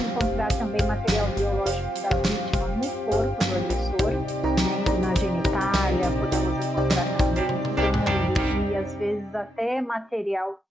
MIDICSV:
0, 0, Header, 1, 6, 480
1, 0, Start_track
1, 0, Key_signature, -3, "minor"
1, 0, Tempo, 582524
1, 1370, Time_signature, 4, 2, 24, 8
1, 8719, End_track
2, 0, Start_track
2, 0, Title_t, "FM electric piano"
2, 0, Program_c, 0, 5
2, 0, Control_c, 0, 64, 127
2, 0, Note_on_c, 0, 67, 84
2, 0, Note_on_c, 0, 72, 80
2, 0, Note_on_c, 0, 77, 100
2, 164, Note_off_c, 0, 67, 0
2, 164, Note_on_c, 0, 67, 84
2, 170, Note_off_c, 0, 72, 0
2, 170, Note_on_c, 0, 72, 81
2, 175, Note_off_c, 0, 77, 0
2, 175, Note_on_c, 0, 77, 100
2, 489, Note_off_c, 0, 67, 0
2, 493, Note_off_c, 0, 72, 0
2, 495, Note_off_c, 0, 77, 0
2, 650, Note_on_c, 0, 67, 85
2, 654, Note_on_c, 0, 72, 79
2, 660, Note_on_c, 0, 77, 93
2, 1123, Note_off_c, 0, 67, 0
2, 1125, Note_off_c, 0, 72, 0
2, 1128, Note_off_c, 0, 77, 0
2, 1364, Note_on_c, 0, 67, 87
2, 1369, Note_on_c, 0, 72, 80
2, 1373, Note_on_c, 0, 77, 102
2, 1604, Note_off_c, 0, 67, 0
2, 1606, Note_off_c, 0, 72, 0
2, 1608, Note_off_c, 0, 77, 0
2, 1733, Note_on_c, 0, 67, 91
2, 1740, Note_on_c, 0, 72, 83
2, 1745, Note_on_c, 0, 77, 98
2, 1974, Note_off_c, 0, 67, 0
2, 1977, Note_off_c, 0, 72, 0
2, 1979, Note_off_c, 0, 77, 0
2, 2087, Note_on_c, 0, 67, 84
2, 2091, Note_on_c, 0, 72, 81
2, 2096, Note_on_c, 0, 77, 94
2, 2411, Note_off_c, 0, 67, 0
2, 2413, Note_off_c, 0, 72, 0
2, 2415, Note_off_c, 0, 77, 0
2, 2567, Note_on_c, 0, 67, 84
2, 2571, Note_on_c, 0, 72, 79
2, 2576, Note_on_c, 0, 77, 94
2, 3042, Note_off_c, 0, 67, 0
2, 3044, Note_off_c, 0, 72, 0
2, 3046, Note_off_c, 0, 77, 0
2, 3286, Note_on_c, 0, 63, 84
2, 3290, Note_on_c, 0, 67, 78
2, 3292, Note_on_c, 0, 48, 72
2, 3292, Note_on_c, 0, 72, 84
2, 3294, Note_on_c, 0, 74, 79
2, 3297, Note_on_c, 0, 79, 100
2, 3302, Control_c, 0, 64, 0
2, 3426, Control_c, 0, 64, 127
2, 3525, Note_off_c, 0, 63, 0
2, 3526, Note_off_c, 0, 67, 0
2, 3528, Note_off_c, 0, 72, 0
2, 3528, Note_off_c, 0, 74, 0
2, 3530, Note_off_c, 0, 79, 0
2, 3655, Note_on_c, 0, 63, 89
2, 3656, Note_on_c, 0, 67, 77
2, 3659, Note_on_c, 0, 72, 78
2, 3661, Note_on_c, 0, 74, 81
2, 3665, Note_on_c, 0, 82, 100
2, 3894, Note_off_c, 0, 63, 0
2, 3895, Note_off_c, 0, 67, 0
2, 3896, Note_off_c, 0, 72, 0
2, 3897, Note_off_c, 0, 74, 0
2, 3899, Note_off_c, 0, 82, 0
2, 3978, Note_off_c, 0, 48, 0
2, 4006, Note_on_c, 0, 63, 87
2, 4009, Note_on_c, 0, 67, 81
2, 4012, Note_on_c, 0, 72, 80
2, 4014, Note_on_c, 0, 74, 82
2, 4016, Note_on_c, 0, 82, 100
2, 4331, Note_off_c, 0, 63, 0
2, 4332, Note_off_c, 0, 67, 0
2, 4333, Note_off_c, 0, 72, 0
2, 4334, Note_off_c, 0, 74, 0
2, 4335, Note_off_c, 0, 82, 0
2, 4484, Note_on_c, 0, 63, 82
2, 4485, Note_on_c, 0, 67, 76
2, 4488, Note_on_c, 0, 72, 73
2, 4491, Note_on_c, 0, 74, 75
2, 4493, Note_on_c, 0, 82, 96
2, 4960, Note_off_c, 0, 63, 0
2, 4961, Note_off_c, 0, 67, 0
2, 4962, Note_off_c, 0, 72, 0
2, 4964, Note_off_c, 0, 74, 0
2, 4965, Note_off_c, 0, 82, 0
2, 5202, Note_on_c, 0, 63, 86
2, 5206, Note_on_c, 0, 67, 80
2, 5207, Note_on_c, 0, 72, 78
2, 5209, Note_on_c, 0, 48, 75
2, 5211, Note_on_c, 0, 74, 78
2, 5213, Note_on_c, 0, 79, 92
2, 5443, Note_off_c, 0, 63, 0
2, 5445, Note_off_c, 0, 67, 0
2, 5445, Note_off_c, 0, 72, 0
2, 5447, Note_off_c, 0, 74, 0
2, 5448, Note_off_c, 0, 79, 0
2, 5577, Note_on_c, 0, 63, 86
2, 5581, Note_on_c, 0, 67, 79
2, 5582, Note_on_c, 0, 72, 83
2, 5585, Note_on_c, 0, 74, 78
2, 5589, Note_on_c, 0, 79, 96
2, 5816, Note_off_c, 0, 63, 0
2, 5817, Note_off_c, 0, 67, 0
2, 5818, Note_off_c, 0, 72, 0
2, 5819, Note_off_c, 0, 74, 0
2, 5821, Note_off_c, 0, 79, 0
2, 5896, Note_off_c, 0, 48, 0
2, 5926, Note_on_c, 0, 63, 86
2, 5928, Note_on_c, 0, 67, 79
2, 5931, Note_on_c, 0, 72, 79
2, 5933, Note_on_c, 0, 74, 79
2, 5935, Note_on_c, 0, 79, 98
2, 6250, Note_off_c, 0, 63, 0
2, 6252, Note_off_c, 0, 67, 0
2, 6253, Note_off_c, 0, 72, 0
2, 6254, Note_off_c, 0, 74, 0
2, 6255, Note_off_c, 0, 79, 0
2, 6403, Note_on_c, 0, 63, 75
2, 6406, Note_on_c, 0, 67, 76
2, 6407, Note_on_c, 0, 72, 77
2, 6411, Note_on_c, 0, 74, 74
2, 6413, Note_on_c, 0, 79, 90
2, 6880, Note_off_c, 0, 63, 0
2, 6880, Note_off_c, 0, 74, 0
2, 6881, Note_off_c, 0, 67, 0
2, 6881, Note_off_c, 0, 79, 0
2, 6882, Note_off_c, 0, 72, 0
2, 6889, Note_on_c, 0, 63, 76
2, 6890, Note_on_c, 0, 36, 76
2, 6890, Note_on_c, 0, 72, 70
2, 6890, Note_on_c, 0, 74, 70
2, 6891, Note_on_c, 0, 79, 90
2, 6902, Control_c, 0, 64, 0
2, 6992, Control_c, 0, 64, 127
2, 7113, Note_off_c, 0, 36, 0
2, 7113, Note_off_c, 0, 63, 0
2, 7113, Note_off_c, 0, 72, 0
2, 7113, Note_off_c, 0, 74, 0
2, 7113, Note_off_c, 0, 79, 0
2, 7141, Control_c, 0, 64, 0
2, 8719, End_track
3, 0, Start_track
3, 0, Title_t, "Analog synth pad"
3, 0, Program_c, 1, 89
3, 0, Note_on_c, 1, 60, 87
3, 0, Note_on_c, 1, 65, 77
3, 0, Note_on_c, 1, 67, 101
3, 3256, Note_off_c, 1, 60, 0
3, 3260, Note_off_c, 1, 65, 0
3, 3286, Note_on_c, 1, 48, 88
3, 3287, Note_on_c, 1, 63, 81
3, 3287, Note_on_c, 1, 74, 81
3, 3288, Note_on_c, 1, 60, 78
3, 6855, Note_off_c, 1, 48, 0
3, 6855, Note_off_c, 1, 74, 0
3, 6856, Note_off_c, 1, 60, 0
3, 6856, Note_off_c, 1, 63, 0
3, 6861, Note_off_c, 1, 67, 0
3, 6890, Note_on_c, 1, 62, 72
3, 6891, Note_on_c, 1, 48, 74
3, 6891, Note_on_c, 1, 60, 68
3, 6892, Note_on_c, 1, 63, 69
3, 6892, Note_on_c, 1, 67, 84
3, 7113, Note_off_c, 1, 62, 0
3, 7114, Note_off_c, 1, 48, 0
3, 7114, Note_off_c, 1, 60, 0
3, 7114, Note_off_c, 1, 63, 0
3, 7114, Note_off_c, 1, 67, 0
3, 8719, End_track
4, 0, Start_track
4, 0, Title_t, "Horn section"
4, 0, Program_c, 2, 61
4, 6062, Note_on_c, 2, 51, 75
4, 6062, Note_on_c, 2, 55, 80
4, 6062, Note_on_c, 2, 62, 79
4, 6062, Note_on_c, 2, 67, 87
4, 6154, Note_off_c, 2, 51, 0
4, 6154, Note_off_c, 2, 55, 0
4, 6154, Note_off_c, 2, 62, 0
4, 6154, Note_off_c, 2, 67, 0
4, 6408, Note_on_c, 2, 62, 90
4, 6409, Note_on_c, 2, 51, 92
4, 6409, Note_on_c, 2, 55, 93
4, 6409, Note_on_c, 2, 67, 102
4, 6493, Note_off_c, 2, 51, 0
4, 6493, Note_off_c, 2, 55, 0
4, 6493, Note_off_c, 2, 62, 0
4, 6493, Note_off_c, 2, 67, 0
4, 6650, Note_on_c, 2, 55, 87
4, 6650, Note_on_c, 2, 62, 88
4, 6650, Note_on_c, 2, 67, 95
4, 6651, Note_on_c, 2, 51, 88
4, 6803, Note_off_c, 2, 55, 0
4, 6803, Note_off_c, 2, 62, 0
4, 6803, Note_off_c, 2, 67, 0
4, 6804, Note_off_c, 2, 51, 0
4, 6892, Note_on_c, 2, 51, 86
4, 6893, Note_on_c, 2, 55, 86
4, 6893, Note_on_c, 2, 62, 90
4, 6893, Note_on_c, 2, 67, 93
4, 7059, Note_off_c, 2, 51, 0
4, 7059, Note_off_c, 2, 55, 0
4, 7059, Note_off_c, 2, 67, 0
4, 7060, Note_off_c, 2, 62, 0
4, 8719, End_track
5, 0, Start_track
5, 0, Title_t, "Analog synth bass"
5, 0, Program_c, 3, 38
5, 170, Note_on_c, 3, 29, 88
5, 350, Note_off_c, 3, 29, 0
5, 651, Note_on_c, 3, 31, 91
5, 831, Note_off_c, 3, 31, 0
5, 890, Note_on_c, 3, 31, 111
5, 1070, Note_off_c, 3, 31, 0
5, 1128, Note_on_c, 3, 31, 94
5, 1309, Note_off_c, 3, 31, 0
5, 1366, Note_on_c, 3, 29, 115
5, 1548, Note_off_c, 3, 29, 0
5, 1740, Note_on_c, 3, 29, 97
5, 1921, Note_off_c, 3, 29, 0
5, 2087, Note_on_c, 3, 29, 93
5, 2268, Note_off_c, 3, 29, 0
5, 2566, Note_on_c, 3, 31, 101
5, 2747, Note_off_c, 3, 31, 0
5, 2806, Note_on_c, 3, 31, 102
5, 2988, Note_off_c, 3, 31, 0
5, 3048, Note_on_c, 3, 34, 99
5, 3229, Note_off_c, 3, 34, 0
5, 3289, Note_on_c, 3, 36, 119
5, 3469, Note_off_c, 3, 36, 0
5, 3657, Note_on_c, 3, 36, 105
5, 3839, Note_off_c, 3, 36, 0
5, 4008, Note_on_c, 3, 34, 94
5, 4188, Note_off_c, 3, 34, 0
5, 4490, Note_on_c, 3, 36, 89
5, 4670, Note_off_c, 3, 36, 0
5, 4729, Note_on_c, 3, 36, 104
5, 4909, Note_off_c, 3, 36, 0
5, 4967, Note_on_c, 3, 34, 97
5, 5148, Note_off_c, 3, 34, 0
5, 5211, Note_on_c, 3, 36, 116
5, 5390, Note_off_c, 3, 36, 0
5, 5581, Note_on_c, 3, 36, 87
5, 5762, Note_off_c, 3, 36, 0
5, 5929, Note_on_c, 3, 34, 91
5, 6109, Note_off_c, 3, 34, 0
5, 6409, Note_on_c, 3, 36, 90
5, 6590, Note_off_c, 3, 36, 0
5, 6651, Note_on_c, 3, 36, 102
5, 6830, Note_off_c, 3, 36, 0
5, 6888, Note_on_c, 3, 36, 99
5, 7112, Note_off_c, 3, 36, 0
5, 8719, End_track
6, 0, Start_track
6, 0, Title_t, "Drums"
6, 170, Note_on_c, 9, 36, 88
6, 173, Note_on_c, 9, 42, 62
6, 253, Note_off_c, 9, 36, 0
6, 256, Note_off_c, 9, 42, 0
6, 412, Note_on_c, 9, 42, 94
6, 414, Note_on_c, 9, 36, 92
6, 494, Note_off_c, 9, 42, 0
6, 496, Note_off_c, 9, 36, 0
6, 649, Note_on_c, 9, 42, 82
6, 653, Note_on_c, 9, 36, 95
6, 732, Note_off_c, 9, 42, 0
6, 735, Note_off_c, 9, 36, 0
6, 890, Note_on_c, 9, 39, 99
6, 890, Note_on_c, 9, 42, 93
6, 891, Note_on_c, 9, 38, 106
6, 893, Note_on_c, 9, 54, 63
6, 972, Note_off_c, 9, 39, 0
6, 973, Note_off_c, 9, 38, 0
6, 973, Note_off_c, 9, 42, 0
6, 976, Note_off_c, 9, 54, 0
6, 1131, Note_on_c, 9, 42, 76
6, 1213, Note_off_c, 9, 42, 0
6, 1372, Note_on_c, 9, 42, 106
6, 1454, Note_off_c, 9, 42, 0
6, 1611, Note_on_c, 9, 42, 80
6, 1694, Note_off_c, 9, 42, 0
6, 1741, Note_on_c, 9, 36, 83
6, 1824, Note_off_c, 9, 36, 0
6, 1848, Note_on_c, 9, 39, 92
6, 1850, Note_on_c, 9, 54, 69
6, 1851, Note_on_c, 9, 38, 118
6, 1851, Note_on_c, 9, 42, 98
6, 1930, Note_off_c, 9, 39, 0
6, 1932, Note_off_c, 9, 54, 0
6, 1934, Note_off_c, 9, 38, 0
6, 1934, Note_off_c, 9, 42, 0
6, 2088, Note_on_c, 9, 36, 86
6, 2093, Note_on_c, 9, 42, 66
6, 2171, Note_off_c, 9, 36, 0
6, 2175, Note_off_c, 9, 42, 0
6, 2329, Note_on_c, 9, 42, 96
6, 2411, Note_off_c, 9, 42, 0
6, 2568, Note_on_c, 9, 42, 81
6, 2650, Note_off_c, 9, 42, 0
6, 2809, Note_on_c, 9, 39, 91
6, 2809, Note_on_c, 9, 42, 93
6, 2810, Note_on_c, 9, 38, 97
6, 2812, Note_on_c, 9, 54, 63
6, 2891, Note_off_c, 9, 39, 0
6, 2892, Note_off_c, 9, 38, 0
6, 2892, Note_off_c, 9, 42, 0
6, 2895, Note_off_c, 9, 54, 0
6, 3051, Note_on_c, 9, 42, 76
6, 3133, Note_off_c, 9, 42, 0
6, 3290, Note_on_c, 9, 36, 123
6, 3290, Note_on_c, 9, 42, 106
6, 3372, Note_off_c, 9, 42, 0
6, 3373, Note_off_c, 9, 36, 0
6, 3530, Note_on_c, 9, 42, 77
6, 3612, Note_off_c, 9, 42, 0
6, 3768, Note_on_c, 9, 54, 69
6, 3770, Note_on_c, 9, 38, 116
6, 3770, Note_on_c, 9, 42, 96
6, 3773, Note_on_c, 9, 39, 96
6, 3851, Note_off_c, 9, 54, 0
6, 3852, Note_off_c, 9, 38, 0
6, 3852, Note_off_c, 9, 42, 0
6, 3855, Note_off_c, 9, 39, 0
6, 4008, Note_on_c, 9, 36, 84
6, 4009, Note_on_c, 9, 42, 66
6, 4090, Note_off_c, 9, 36, 0
6, 4092, Note_off_c, 9, 42, 0
6, 4143, Note_on_c, 9, 42, 51
6, 4225, Note_off_c, 9, 42, 0
6, 4248, Note_on_c, 9, 42, 91
6, 4251, Note_on_c, 9, 36, 92
6, 4331, Note_off_c, 9, 42, 0
6, 4334, Note_off_c, 9, 36, 0
6, 4487, Note_on_c, 9, 42, 82
6, 4491, Note_on_c, 9, 36, 93
6, 4569, Note_off_c, 9, 42, 0
6, 4573, Note_off_c, 9, 36, 0
6, 4622, Note_on_c, 9, 42, 56
6, 4705, Note_off_c, 9, 42, 0
6, 4727, Note_on_c, 9, 42, 92
6, 4728, Note_on_c, 9, 38, 96
6, 4730, Note_on_c, 9, 39, 94
6, 4730, Note_on_c, 9, 54, 64
6, 4810, Note_off_c, 9, 38, 0
6, 4810, Note_off_c, 9, 42, 0
6, 4812, Note_off_c, 9, 39, 0
6, 4813, Note_off_c, 9, 54, 0
6, 4968, Note_on_c, 9, 42, 74
6, 5051, Note_off_c, 9, 42, 0
6, 5208, Note_on_c, 9, 42, 103
6, 5291, Note_off_c, 9, 42, 0
6, 5451, Note_on_c, 9, 42, 74
6, 5533, Note_off_c, 9, 42, 0
6, 5689, Note_on_c, 9, 39, 92
6, 5690, Note_on_c, 9, 54, 69
6, 5691, Note_on_c, 9, 38, 113
6, 5691, Note_on_c, 9, 42, 98
6, 5771, Note_off_c, 9, 39, 0
6, 5772, Note_off_c, 9, 54, 0
6, 5773, Note_off_c, 9, 38, 0
6, 5773, Note_off_c, 9, 42, 0
6, 5928, Note_on_c, 9, 36, 83
6, 5931, Note_on_c, 9, 42, 67
6, 6011, Note_off_c, 9, 36, 0
6, 6014, Note_off_c, 9, 42, 0
6, 6064, Note_on_c, 9, 42, 53
6, 6146, Note_off_c, 9, 42, 0
6, 6172, Note_on_c, 9, 48, 58
6, 6254, Note_off_c, 9, 48, 0
6, 6302, Note_on_c, 9, 48, 58
6, 6385, Note_off_c, 9, 48, 0
6, 6408, Note_on_c, 9, 39, 66
6, 6490, Note_off_c, 9, 39, 0
6, 6542, Note_on_c, 9, 47, 68
6, 6624, Note_off_c, 9, 47, 0
6, 6647, Note_on_c, 9, 39, 92
6, 6649, Note_on_c, 9, 45, 87
6, 6729, Note_off_c, 9, 39, 0
6, 6731, Note_off_c, 9, 45, 0
6, 6886, Note_on_c, 9, 39, 82
6, 6889, Note_on_c, 9, 36, 103
6, 6889, Note_on_c, 9, 49, 82
6, 6969, Note_off_c, 9, 39, 0
6, 6971, Note_off_c, 9, 49, 0
6, 6972, Note_off_c, 9, 36, 0
6, 8719, End_track
0, 0, End_of_file